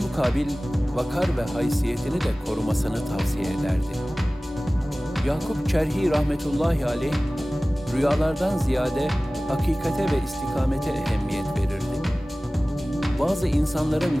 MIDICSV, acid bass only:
0, 0, Header, 1, 2, 480
1, 0, Start_track
1, 0, Tempo, 491803
1, 720, Time_signature, 4, 2, 24, 8
1, 13853, End_track
2, 0, Start_track
2, 0, Title_t, "Acid bass"
2, 0, Program_c, 0, 38
2, 1, Note_on_c, 0, 47, 75
2, 138, Note_on_c, 0, 52, 78
2, 153, Note_off_c, 0, 47, 0
2, 194, Note_off_c, 0, 52, 0
2, 241, Note_on_c, 0, 54, 84
2, 316, Note_off_c, 0, 54, 0
2, 618, Note_on_c, 0, 47, 76
2, 651, Note_off_c, 0, 47, 0
2, 721, Note_on_c, 0, 47, 103
2, 857, Note_on_c, 0, 50, 109
2, 872, Note_off_c, 0, 47, 0
2, 960, Note_on_c, 0, 47, 76
2, 975, Note_off_c, 0, 50, 0
2, 1098, Note_on_c, 0, 54, 78
2, 1112, Note_off_c, 0, 47, 0
2, 1183, Note_off_c, 0, 54, 0
2, 1201, Note_on_c, 0, 47, 86
2, 1441, Note_on_c, 0, 59, 74
2, 1455, Note_off_c, 0, 47, 0
2, 1486, Note_off_c, 0, 59, 0
2, 1577, Note_on_c, 0, 50, 98
2, 1634, Note_off_c, 0, 50, 0
2, 1921, Note_on_c, 0, 47, 78
2, 2058, Note_on_c, 0, 52, 77
2, 2073, Note_off_c, 0, 47, 0
2, 2115, Note_off_c, 0, 52, 0
2, 2161, Note_on_c, 0, 54, 80
2, 2236, Note_off_c, 0, 54, 0
2, 2538, Note_on_c, 0, 47, 76
2, 2572, Note_off_c, 0, 47, 0
2, 2641, Note_on_c, 0, 47, 100
2, 2777, Note_on_c, 0, 50, 104
2, 2792, Note_off_c, 0, 47, 0
2, 2880, Note_on_c, 0, 47, 79
2, 2895, Note_off_c, 0, 50, 0
2, 3017, Note_on_c, 0, 54, 81
2, 3032, Note_off_c, 0, 47, 0
2, 3102, Note_off_c, 0, 54, 0
2, 3120, Note_on_c, 0, 47, 85
2, 3360, Note_on_c, 0, 59, 69
2, 3374, Note_off_c, 0, 47, 0
2, 3405, Note_off_c, 0, 59, 0
2, 3497, Note_on_c, 0, 50, 92
2, 3554, Note_off_c, 0, 50, 0
2, 3840, Note_on_c, 0, 47, 78
2, 3977, Note_on_c, 0, 52, 74
2, 3992, Note_off_c, 0, 47, 0
2, 4034, Note_off_c, 0, 52, 0
2, 4081, Note_on_c, 0, 54, 80
2, 4156, Note_off_c, 0, 54, 0
2, 4457, Note_on_c, 0, 47, 74
2, 4491, Note_off_c, 0, 47, 0
2, 4560, Note_on_c, 0, 47, 100
2, 4696, Note_on_c, 0, 50, 102
2, 4711, Note_off_c, 0, 47, 0
2, 4800, Note_on_c, 0, 47, 76
2, 4815, Note_off_c, 0, 50, 0
2, 4936, Note_on_c, 0, 54, 78
2, 4951, Note_off_c, 0, 47, 0
2, 5022, Note_off_c, 0, 54, 0
2, 5040, Note_on_c, 0, 47, 82
2, 5280, Note_on_c, 0, 59, 75
2, 5295, Note_off_c, 0, 47, 0
2, 5326, Note_off_c, 0, 59, 0
2, 5417, Note_on_c, 0, 50, 95
2, 5474, Note_off_c, 0, 50, 0
2, 5760, Note_on_c, 0, 47, 76
2, 5897, Note_on_c, 0, 52, 75
2, 5912, Note_off_c, 0, 47, 0
2, 5954, Note_off_c, 0, 52, 0
2, 6000, Note_on_c, 0, 54, 84
2, 6076, Note_off_c, 0, 54, 0
2, 6377, Note_on_c, 0, 47, 75
2, 6411, Note_off_c, 0, 47, 0
2, 6480, Note_on_c, 0, 47, 100
2, 6617, Note_on_c, 0, 50, 110
2, 6631, Note_off_c, 0, 47, 0
2, 6721, Note_on_c, 0, 47, 76
2, 6735, Note_off_c, 0, 50, 0
2, 6857, Note_on_c, 0, 54, 78
2, 6872, Note_off_c, 0, 47, 0
2, 6942, Note_off_c, 0, 54, 0
2, 6961, Note_on_c, 0, 47, 83
2, 7201, Note_on_c, 0, 59, 72
2, 7215, Note_off_c, 0, 47, 0
2, 7246, Note_off_c, 0, 59, 0
2, 7337, Note_on_c, 0, 50, 101
2, 7394, Note_off_c, 0, 50, 0
2, 7680, Note_on_c, 0, 47, 79
2, 7817, Note_on_c, 0, 52, 80
2, 7832, Note_off_c, 0, 47, 0
2, 7920, Note_on_c, 0, 59, 84
2, 7935, Note_off_c, 0, 52, 0
2, 7996, Note_off_c, 0, 59, 0
2, 8297, Note_on_c, 0, 47, 77
2, 8331, Note_off_c, 0, 47, 0
2, 8401, Note_on_c, 0, 47, 99
2, 8537, Note_on_c, 0, 50, 104
2, 8552, Note_off_c, 0, 47, 0
2, 8641, Note_on_c, 0, 47, 75
2, 8655, Note_off_c, 0, 50, 0
2, 8777, Note_on_c, 0, 54, 80
2, 8792, Note_off_c, 0, 47, 0
2, 8862, Note_off_c, 0, 54, 0
2, 8880, Note_on_c, 0, 47, 82
2, 9121, Note_on_c, 0, 59, 75
2, 9135, Note_off_c, 0, 47, 0
2, 9166, Note_off_c, 0, 59, 0
2, 9258, Note_on_c, 0, 50, 95
2, 9314, Note_off_c, 0, 50, 0
2, 9601, Note_on_c, 0, 47, 79
2, 9738, Note_on_c, 0, 52, 78
2, 9753, Note_off_c, 0, 47, 0
2, 9842, Note_on_c, 0, 59, 84
2, 9856, Note_off_c, 0, 52, 0
2, 9916, Note_off_c, 0, 59, 0
2, 10218, Note_on_c, 0, 47, 82
2, 10252, Note_off_c, 0, 47, 0
2, 10321, Note_on_c, 0, 47, 98
2, 10458, Note_on_c, 0, 50, 100
2, 10473, Note_off_c, 0, 47, 0
2, 10562, Note_on_c, 0, 47, 75
2, 10576, Note_off_c, 0, 50, 0
2, 10698, Note_on_c, 0, 54, 75
2, 10712, Note_off_c, 0, 47, 0
2, 10783, Note_off_c, 0, 54, 0
2, 10801, Note_on_c, 0, 47, 84
2, 11040, Note_on_c, 0, 59, 73
2, 11055, Note_off_c, 0, 47, 0
2, 11086, Note_off_c, 0, 59, 0
2, 11178, Note_on_c, 0, 50, 97
2, 11234, Note_off_c, 0, 50, 0
2, 11521, Note_on_c, 0, 47, 81
2, 11657, Note_on_c, 0, 52, 79
2, 11672, Note_off_c, 0, 47, 0
2, 11761, Note_on_c, 0, 59, 84
2, 11775, Note_off_c, 0, 52, 0
2, 11836, Note_off_c, 0, 59, 0
2, 12137, Note_on_c, 0, 47, 80
2, 12171, Note_off_c, 0, 47, 0
2, 12240, Note_on_c, 0, 47, 97
2, 12377, Note_on_c, 0, 50, 107
2, 12392, Note_off_c, 0, 47, 0
2, 12481, Note_on_c, 0, 47, 79
2, 12496, Note_off_c, 0, 50, 0
2, 12617, Note_on_c, 0, 54, 76
2, 12632, Note_off_c, 0, 47, 0
2, 12702, Note_off_c, 0, 54, 0
2, 12721, Note_on_c, 0, 47, 79
2, 12961, Note_on_c, 0, 59, 72
2, 12975, Note_off_c, 0, 47, 0
2, 13006, Note_off_c, 0, 59, 0
2, 13097, Note_on_c, 0, 50, 94
2, 13154, Note_off_c, 0, 50, 0
2, 13441, Note_on_c, 0, 47, 79
2, 13553, Note_off_c, 0, 47, 0
2, 13578, Note_on_c, 0, 47, 106
2, 13634, Note_off_c, 0, 47, 0
2, 13681, Note_on_c, 0, 47, 84
2, 13794, Note_off_c, 0, 47, 0
2, 13817, Note_on_c, 0, 49, 79
2, 13853, Note_off_c, 0, 49, 0
2, 13853, End_track
0, 0, End_of_file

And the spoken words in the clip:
mukabil vakar ve haysiyetini de korumasını tavsiye ederdi. Yakup Çerhi rahmetullahi aleyh, rüyalardan ziyade hakikate ve istikamete ehemmiyet verirdi. Bazı insanların